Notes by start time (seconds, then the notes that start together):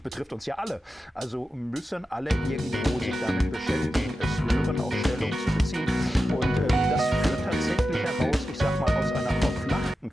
0.12 closed hi-hat
0.67 closed hi-hat
1.21 closed hi-hat
1.76 closed hi-hat
2.30 G#1 G#3 B3 F#4 A#4, kick, closed hi-hat, low conga
2.45 muted clean electric guitar stroke, closed hi-hat
2.58 muted clean electric guitar stroke, open hi-hat, high conga
2.73 G#2 B3 F#4 A#4, closed hi-hat
2.84 muted slap bass stroke, muted clean electric guitar stroke, kick, snare, clap, closed hi-hat, muted conga, high conga
3.00 G#2, muted clean electric guitar stroke, closed hi-hat, low conga
3.11 B3 F#4 A#4, open hi-hat, muted conga
3.27 F#2 B3 F#4 A#4, closed hi-hat
3.40 muted clean electric guitar stroke, kick, closed hi-hat, muted conga
3.54 B3 F#4 A#4, closed hi-hat
3.67 D#2 B3 F#4 A#4, open hi-hat
3.82 muted clean electric guitar stroke, closed hi-hat, high conga
3.94 G#2, muted clean electric guitar stroke, kick, snare, clap, closed hi-hat, muted conga
4.09 muted clean electric guitar stroke, closed hi-hat
4.21 G#1 B3 F#4 B4, open hi-hat, muted conga, high conga, low conga
4.36 G1, muted clean electric guitar stroke, closed hi-hat
4.49 G#1 G#3 B3 F#4 A#4, kick, closed hi-hat, muted conga, low conga
4.53 A#4
4.63 muted clean electric guitar stroke, closed hi-hat
4.76 muted clean electric guitar stroke, open hi-hat, muted conga, high conga
4.91 G#2 B3 F#4 A#4, closed hi-hat
5.04 muted clean electric guitar stroke, muted slap bass stroke, kick, snare, clap, closed hi-hat, high conga
5.19 G#2, muted clean electric guitar stroke, closed hi-hat, low conga
5.32 B3 F#4 A#4, open hi-hat, muted conga
5.46 G#1 B3 F#4 A#4, snare, closed hi-hat
5.60 muted clean electric guitar stroke, kick, closed hi-hat, muted conga
5.74 B3 F#4 A#4, closed hi-hat
5.86 B1 B3 F#4 A#4, open hi-hat, muted conga
6.00 muted clean electric guitar stroke, closed hi-hat, high conga
6.15 B1, muted clean electric guitar stroke, kick, snare, muted conga
6.29 A#4 D#5, muted clean electric guitar stroke, high tom
6.42 G1 B3 F#4 B4, mid tom, muted conga, high conga, low conga
6.57 D#4 G#4, muted clean electric guitar stroke, floor tom
6.67 G#1 G#3 B3 F#4 B4, kick, crash, muted conga, low conga
6.72 A#4 F#5
6.84 muted clean electric guitar stroke, closed hi-hat
6.96 D#5, muted clean electric guitar stroke, open hi-hat, muted conga, high conga
7.11 G#1 B3 F#4 A#4, closed hi-hat
7.23 muted clean electric guitar stroke, kick, snare, clap, closed hi-hat, high conga
7.38 muted clean electric guitar stroke, closed hi-hat, low conga
7.51 D#2 B3 F#4 A#4, open hi-hat, muted conga
7.66 B3 F#4 A#4, snare, closed hi-hat
7.78 B4, muted slap bass stroke, muted clean electric guitar stroke, kick, closed hi-hat, muted conga
7.93 G#2 B3 F#4 A#4, closed hi-hat
8.04 B3 F#4 A#4, open hi-hat, muted conga
8.19 D#2, muted clean electric guitar stroke, closed hi-hat, high conga
8.33 muted clean electric guitar stroke, kick, snare, clap, closed hi-hat, muted conga
8.48 muted clean electric guitar stroke, closed hi-hat
8.60 G1 B3 F#4 B4 C#5, open hi-hat, muted conga, high conga, low conga
8.75 muted clean electric guitar stroke, closed hi-hat
8.87 G#1 G#3 B3 F#4 A#4 D#5, kick, closed hi-hat, low conga
9.02 muted clean electric guitar stroke, closed hi-hat
9.15 muted clean electric guitar stroke, open hi-hat, muted conga, high conga
9.29 G#1 B3 F#4 A#4, closed hi-hat
9.41 muted clean electric guitar stroke, kick, snare, clap, closed hi-hat, muted conga, high conga
9.56 muted clean electric guitar stroke, closed hi-hat, low conga
9.69 F#1 B3 F#4 A#4, open hi-hat, muted conga
9.83 B3 F#4 A#4, snare, closed hi-hat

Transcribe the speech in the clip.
betrifft uns ja alle, also müssen alle irgendwo sich damit beschäftigen, es hören, auch Stellung zu beziehen. Und ähm, das führt tatsächlich heraus, ich sag mal, aus einer verflachten